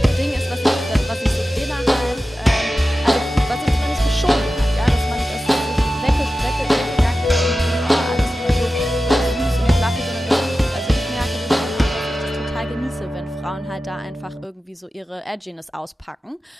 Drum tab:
CC |--------|x-------|--------|x-------|
HH |oooooooo|-ooooooo|oooooooo|-ooooooo|
SD |--o---o-|--o---o-|--o---o-|--o---o-|
BD |o--oo---|o--oo---|o--oo--o|---oo---|

CC |-------x|--------|
HH |ooooooo-|--------|
SD |--o---o-|--------|
BD |o--oo--o|--------|